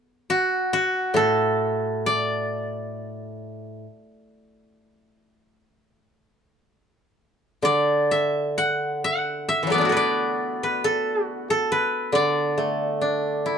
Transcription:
0.30 F#4
0.73 F#4
1.14 A2 A4
2.06 D5
7.62 D3 D5
8.11 E5
8.58 F#5
9.04 F#5
9.49 E5
9.63 E3
9.67 F#3 A3
9.72 B3 D5
9.78 D4 E4
9.85 F#4
9.89 A4 B4
9.97 D5
10.63 B4
10.84 A4
11.25 F#4
11.50 A4
11.72 B4
12.12 D3 D5
12.58 A3
13.01 D4
13.46 E4

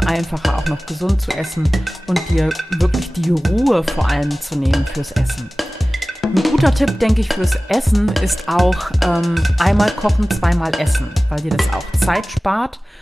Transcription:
0.02 closed hi-hat, low conga, high woodblock
0.09 closed hi-hat
0.15 closed hi-hat
0.19 closed hi-hat
0.23 closed hi-hat
0.37 closed hi-hat
0.45 kick, cross-stick, closed hi-hat
0.58 closed hi-hat
0.66 closed hi-hat, high woodblock
0.80 closed hi-hat
0.88 open hi-hat
1.01 closed hi-hat
1.09 kick, closed hi-hat
1.22 closed hi-hat
1.31 cross-stick, closed hi-hat
1.44 closed hi-hat, high woodblock
1.52 closed hi-hat
1.65 kick, closed hi-hat
1.73 closed hi-hat, low conga, high woodblock
1.87 open hi-hat, high woodblock
1.95 closed hi-hat
2.08 closed hi-hat
2.16 cross-stick, open hi-hat
2.30 kick, closed hi-hat
2.38 closed hi-hat
2.51 closed hi-hat, high woodblock
2.55 closed hi-hat
2.59 high woodblock
2.72 closed hi-hat, high woodblock
2.81 kick, closed hi-hat
2.94 open hi-hat, low conga
3.02 closed hi-hat
3.15 closed hi-hat
3.23 closed hi-hat
3.37 closed hi-hat
3.45 kick, closed hi-hat, low conga, high woodblock
3.58 closed hi-hat
3.66 closed hi-hat
3.88 cross-stick, closed hi-hat
4.01 kick, closed hi-hat
4.09 closed hi-hat, high woodblock
4.23 closed hi-hat
4.31 open hi-hat
4.44 closed hi-hat
4.52 closed hi-hat
4.65 kick, closed hi-hat
4.71 kick, cross-stick, closed hi-hat
4.78 kick
4.87 closed hi-hat, high woodblock
4.95 closed hi-hat
5.08 closed hi-hat
5.16 kick, closed hi-hat, low conga, high woodblock
5.30 open hi-hat, high woodblock
5.38 closed hi-hat
5.51 closed hi-hat
5.59 cross-stick, open hi-hat
5.72 closed hi-hat
5.81 kick, closed hi-hat
5.94 closed hi-hat, high woodblock
6.02 closed hi-hat, high woodblock
6.09 high woodblock
6.15 closed hi-hat
6.24 high tom
6.37 snare
6.45 snare
6.58 mid tom
6.66 kick, closed hi-hat
6.80 closed hi-hat
6.88 closed hi-hat, low conga, high woodblock
7.01 closed hi-hat
7.09 kick, closed hi-hat
7.22 closed hi-hat
7.31 cross-stick, closed hi-hat
7.44 kick, closed hi-hat
7.52 closed hi-hat, high woodblock
7.73 closed hi-hat
7.87 kick
7.95 closed hi-hat
8.08 closed hi-hat, low conga
8.16 kick, cross-stick, closed hi-hat
8.30 closed hi-hat, high woodblock
8.38 closed hi-hat
8.51 closed hi-hat
8.59 kick, closed hi-hat, low conga, high woodblock
8.72 closed hi-hat, high woodblock
8.81 closed hi-hat
8.94 kick, closed hi-hat
9.02 cross-stick, closed hi-hat
9.15 closed hi-hat
9.23 closed hi-hat
9.37 kick, open hi-hat, high woodblock
9.42 kick, closed hi-hat, high woodblock
9.49 kick
9.58 open hi-hat
9.66 kick, closed hi-hat
9.70 kick
9.73 kick
9.76 kick, open hi-hat, low conga
9.88 cross-stick, closed hi-hat, high woodblock
10.01 closed hi-hat
10.09 kick, closed hi-hat
10.23 closed hi-hat
10.31 closed hi-hat, low conga, high woodblock
10.44 kick, closed hi-hat
10.52 closed hi-hat
10.65 closed hi-hat
10.73 cross-stick
10.87 kick, closed hi-hat
10.95 closed hi-hat, high woodblock
11.16 kick, closed hi-hat
11.38 closed hi-hat
11.51 closed hi-hat, low conga
11.59 kick, cross-stick, closed hi-hat
11.72 closed hi-hat, high woodblock
11.81 closed hi-hat
11.94 kick, closed hi-hat
12.02 closed hi-hat, low conga, high woodblock
12.15 closed hi-hat, high woodblock
12.24 closed hi-hat

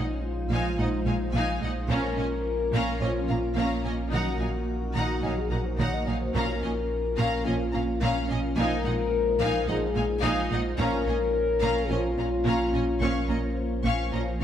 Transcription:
Already playing: A#1 G#3 D#4 F4 C5
0.24 F4
0.50 A#1 A#2 F3 D#4 F5 G#5
0.78 A#1 A#2 F3 G#3 D#4 D#5 F#5
1.05 A#1 A#2 G#3 D#4 F5 G#5
1.33 A#1 A#2 F3 D#4 F5 G#5
1.61 A#1 A#2 G#3 D#4 D#5 F#5
1.89 A#1 A#2 F3 A#3 C#4 F4 A#4 F5 A#5
2.17 A#1 A#2 C#4 D#5 G#5
2.72 A#1 A#2 A#3 C#4 F5 A#5
3.00 A#1 A#2 F3 C#4 F4 D#5 G#5
3.28 A#1 A#2 C#4 F5 A#5
3.56 A#1 A#2 A#3 C#4 F5 A#5
3.84 A#1 A#2 C#4 D#5 G#5
4.12 A#1 A#2 D#3 F#3 D#4 F#4 F#5 A#5
4.39 A#1 A#2 F#3 D#4 F5 G#5
4.95 A#1 A#2 D#3 D#4 F#5 A#5
5.23 A#1 A#2 F#3 D#4 F5 G#5
5.38 G#4
5.50 A#1 A#2 F#3 D#4 A#4 F#5 A#5
5.65 C5
5.78 A#1 A#2 D#3 D#4 C#5 F#5 A#5
5.93 D#5
6.06 A#1 A#2 F#3 D#4 C#5 F5 G#5
6.20 C5
6.34 A#1 A#2 F3 A#3 C#4 F4 A#4 F5 A#5
6.62 A#1 A#2 C#4 D#5 G#5
7.17 A#1 A#2 A#3 C#4 F5 A#5
7.45 A#1 A#2 F3 C#4 F4 D#5 G#5
7.73 A#1 A#2 C#4 F5 A#5
8.00 A#1 A#2 A#3 C#4 F5 A#5
8.28 A#1 A#2 C#4 D#5 G#5
8.56 A#1 A#2 F3 G#3 D#4 A#4 C5 F5 G#5
8.84 A#1 A#2 G#3 D#4 D#5 F#5
9.40 A#1 A#2 F3 D#4 F5 G#5
9.67 A#1 A#2 F3 G#3 D#4 G#4 D#5 F#5
9.95 A#1 A#2 G#3 D#4 F5 G#5
10.23 A#1 A#2 F3 D#4 F4 F5 G#5
10.51 A#1 A#2 G#3 D#4 D#5 F#5
10.78 A#1 A#2 F3 A#3 C#4 F4 A#4 C#5 F5 A#5
11.07 A#1 A#2 C#4 D#5 G#5
11.62 A#1 A#2 A#3 C#4 F5 A#5
11.90 A#1 A#2 F3 C#4 F4 D#5 G#5
12.17 A#1 A#2 C#4 F5 A#5
12.45 A#1 A#2 A#3 C#4 F5 A#5
12.73 A#1 A#2 C#4 D#5 G#5
13.01 A#1 A#2 F3 A#3 C#4 C5 F5 C#6
13.28 A#1 A#2 C#4 D#5 A#5
13.84 A#1 A#2 A#3 C#4 F5 C#6
14.11 A#1 A#2 F3 C#4 D#5 A#5
14.40 A#1 A#2 C#4 F5 C#6

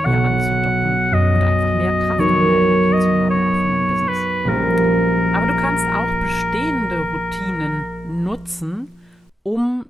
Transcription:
Already playing: A#4
0.05 B1 F#5
1.11 F#2 D#5
2.18 F#3 B3 D#4 A#4 C#5
2.93 D#5
3.30 C#5
4.08 B4
4.45 A#1 G3 C#4 F4 A#4
4.49 A#4

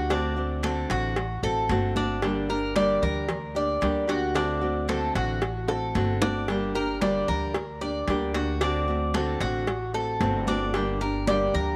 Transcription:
Already playing: D2 A#3
0.10 D3 A3 C4 D4 F#4, cowbell, high conga
0.36 A3 C4 F#4, high conga
0.63 D3 A3 C4 F#4 A4, cowbell, high conga
0.90 A1 F#4, cowbell, high conga
1.16 muted nylon-string guitar stroke, cowbell, high conga
1.43 A1 A3 C4 F#4 A4, high conga
1.69 G1 D3 A3 C4 F#4, cowbell, high conga
1.96 A3 C4 D4 F#4, high conga
2.22 D3 G3 A#3 D4 G4, cowbell, high conga
2.49 A#3 D4 G4 A#4, high conga
2.76 D3 G3 A#3 D4 G4 D5, cowbell, high conga
3.02 D2 A#4, high conga, low conga
3.29 muted nylon-string guitar stroke, cowbell, high conga, low conga
3.55 A#3 D4 G4 D5, high conga
3.81 D2 D3 G3 A#3 D4 G4, cowbell, high conga
4.08 A#3 D4 F#4 G4, cowbell, high conga
4.35 D3 A3 C4 D4 F#4, cowbell, high conga
4.61 A3 C4 F#4, high conga
4.88 D3 A3 C4 F#4 A4, cowbell, high conga
5.15 A1 F#4, cowbell, high conga
5.41 muted nylon-string guitar stroke, cowbell, high conga
5.68 A3 C4 F#4 A4, high bongo, high conga
5.95 G1 D3 A3 C4 F#4, cowbell, high conga
6.21 A3 C4 D4 F#4, low bongo, high conga
6.48 D3 G3 A#3 D4 G4, cowbell, high conga
6.75 A#3 D4 G4 A#4, high conga
7.01 D3 G3 A#3 D4 G4 D5, cowbell, high conga
7.28 D2 A#4, high conga, low conga
7.54 muted nylon-string guitar stroke, cowbell, high conga
7.81 A#3 D4 G4 D5, high conga
8.08 D2 D3 G3 A#3 D4 G4, cowbell, high conga
8.34 A#3 D4 F#4 G4, cowbell, high conga
8.61 D3 A3 C4 D4 F#4, cowbell, high conga
8.88 A3 C4 F#4, high conga
9.14 D3 A3 C4 F#4 A4, cowbell, high conga
9.41 A1 F#4, cowbell, high conga
9.67 muted nylon-string guitar stroke, cowbell, high conga
9.94 A3 C4 F#4 A4, high conga
10.20 G1 D3 A3 C4 F#4, cowbell, high conga
10.47 A3 C4 D4 F#4, high conga
10.74 D3 G3 A#3 D4 G4, cowbell, high conga
11.00 A#3 D4 G4 A#4, high conga
11.27 D3 G3 A#3 D4 G4 D5, cowbell, high conga
11.54 D2 A#4, high conga, low conga

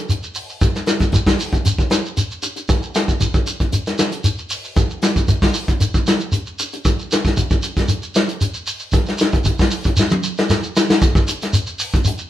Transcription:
0.09 closed hi-hat, shekere
0.23 shekere
0.35 open hi-hat, shekere
0.49 shekere
0.61 kick, closed hi-hat, shekere
0.75 snare, shekere
0.86 snare, closed hi-hat, shekere
0.99 kick, snare, closed hi-hat, shekere
1.12 kick, snare, closed hi-hat, shekere
1.27 kick, snare, shekere
1.39 open hi-hat, shekere
1.52 kick, closed hi-hat, shekere
1.65 closed hi-hat, shekere
1.78 kick, shekere
1.90 snare, closed hi-hat, shekere
2.05 shekere
2.17 closed hi-hat, shekere
2.31 shekere
2.42 closed hi-hat, shekere
2.56 closed hi-hat, shekere
2.69 kick, closed hi-hat, shekere
2.83 shekere
2.95 snare, closed hi-hat, shekere
3.08 kick, shekere
3.20 kick, closed hi-hat, shekere
3.34 kick, shekere
3.46 closed hi-hat, shekere
3.60 kick, closed hi-hat, shekere
3.72 closed hi-hat, shekere
3.87 snare, shekere
3.98 snare, closed hi-hat, shekere
4.12 closed hi-hat, shekere
4.24 closed hi-hat, shekere
4.38 shekere
4.50 open hi-hat, shekere
4.64 shekere
4.76 kick, closed hi-hat, shekere
4.90 shekere
5.02 snare, closed hi-hat, shekere
5.16 kick, closed hi-hat, shekere
5.28 kick, closed hi-hat, shekere
5.42 kick, snare, shekere
5.54 open hi-hat, shekere
5.68 kick, closed hi-hat, shekere
5.80 closed hi-hat, shekere
5.94 kick, shekere
6.07 snare, closed hi-hat, shekere
6.20 shekere
6.32 closed hi-hat, shekere
6.46 shekere
6.59 closed hi-hat, shekere
6.72 closed hi-hat, shekere
6.85 kick, closed hi-hat, shekere
6.99 shekere
7.12 snare, closed hi-hat, shekere
7.24 kick, snare, shekere
7.37 kick, closed hi-hat, shekere
7.50 kick, shekere
7.63 closed hi-hat, shekere
7.77 kick, snare, closed hi-hat, shekere
7.88 closed hi-hat, shekere
8.03 shekere
8.15 snare, closed hi-hat, shekere
8.28 closed hi-hat, shekere
8.41 closed hi-hat, shekere
8.54 shekere
8.67 open hi-hat, shekere
8.80 shekere
8.92 kick, closed hi-hat, shekere
9.06 snare, shekere
9.18 snare, closed hi-hat, shekere
9.32 kick, closed hi-hat, shekere
9.44 kick, closed hi-hat, shekere
9.58 kick, snare, shekere
9.71 open hi-hat, shekere
9.84 kick, closed hi-hat, shekere
9.97 snare, shekere
10.10 high tom, shekere
10.23 shekere
10.37 snare, shekere
10.50 snare, shekere
10.63 shekere
10.76 snare, shekere
10.90 snare, shekere
11.02 kick, closed hi-hat, shekere
11.15 kick, snare, shekere
11.28 closed hi-hat, shekere
11.42 snare, closed hi-hat, shekere
11.53 closed hi-hat, shekere
11.67 shekere
11.79 open hi-hat, shekere
11.93 kick, closed hi-hat, shekere
12.05 closed hi-hat, shekere
12.18 shekere

